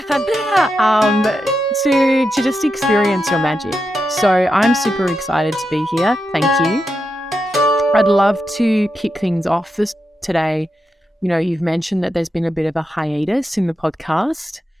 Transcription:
cuban tres
Already playing: G4
0.12 D5
0.34 D4
0.57 F#4
1.02 C#4
1.24 G4
1.47 C#5
1.92 B4
2.37 G4
2.82 C#4
3.05 E4
3.27 C#4
3.72 F#4
3.95 D4
4.17 F#4
4.63 C#4
4.85 G4
5.08 C#5
5.52 B4
5.97 G4
6.42 C#4
6.65 E4
6.87 C#4
7.32 F#4
7.54 D4 A4 D5

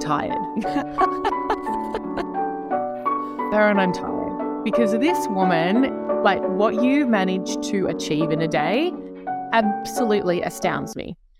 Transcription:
felt piano
Already playing: F#2 B2 B3 D4 A4 D5 B5
0.29 B3 D4 A4 A5
0.64 D3 C#5 F#5
0.98 C#4 D4 F#4 C#6
1.31 C#4 D4 F#4 B5
1.66 A2 A5
2.03 F#3 C#4 D4
2.34 C#4 D4 A4 G5
2.71 B2 D5 F#5
3.05 B3 D4 A4 C#6
3.38 B3 D4 A4 B5
3.73 F#2 A5
4.06 B3 D4 A4
4.39 B3 D4 A4 E5
4.73 D3 F#4 D5
5.08 C#4 D4 F#4 A5
5.41 C#4 D4 F#4 F#5
5.75 A2 E5
6.09 A3 D4 F#4 D5
6.42 C#4 D4 F#4 C#5
6.77 B2 A4 D5
7.13 A3 B3 D4
7.48 A3 B3 D4
7.84 F#2
8.20 A3 B3 D4 D5
8.37 E5
8.56 A3 B3 D4 F#5
8.93 F#2
9.27 C#3 F#5
9.62 A3 G5
9.96 C#4 A4 C#5 F#5
10.63 A3 E5

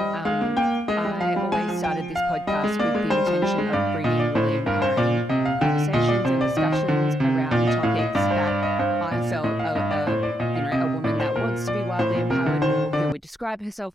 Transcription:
grand piano
Already playing: G3 D#5
0.25 G#3 F5
0.41 A#3
0.57 A#3 G5
0.88 G#3 D#5
1.05 G3
1.20 F3 F5
1.36 G3
1.52 G#3 G#5
1.68 F3
1.84 G5
2.16 F5
2.47 G3 D#5
2.64 G#3
2.79 A#3 D5
2.95 G#3
3.10 G3 C5
3.26 F3
3.42 G3
3.58 G#3
3.73 G2 D5
4.04 A#2 D#5
4.20 D5
4.35 A2 C5
4.66 G2 A#4
4.82 C5
4.97 A#2 D5
5.29 C3 D#5
5.45 F5
5.61 D3 G5
5.93 A#2 D#5
6.08 D5
6.25 C3 C5
6.41 D5
6.57 D#3 D#5
6.72 C5
6.88 D3
7.20 C3
7.51 A#2 D5
7.67 D#5
7.83 A2 F5
7.99 D#5
8.15 G2 D5
8.31 C5
8.47 D5
8.63 D#5
8.79 G2 C5
9.11 A#2 D5
9.44 A2 D#5
9.59 F5
9.75 G2 D#5
9.91 D5
10.07 A2 C5
10.23 D5
10.40 A#2 D#5
10.55 F5
10.72 C3 D#5
11.04 A2 D5
11.20 C5
11.36 A#2 A#4
11.68 D5
11.99 A2 C5
12.15 A#2
12.30 C3 A#4
12.46 D3
12.62 D#3 C5
12.93 D3 D5
13.09 C3

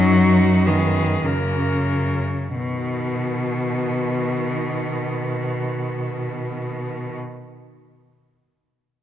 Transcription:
cello
Already playing: F#2 F#3 C#4 D#4
0.11 D#4 F#4
0.66 D#3 B3 G#4
1.21 F#2 C#3 A#3
1.26 A#4
2.55 B2 D#3 B3

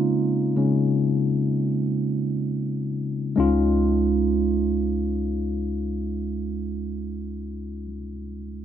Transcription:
tine electric piano
Already playing: C#3 G#3 C#4 D#4 F4
0.57 C#3 G#3 C#4
3.36 C#2 G#3 C#4 D#4 F4

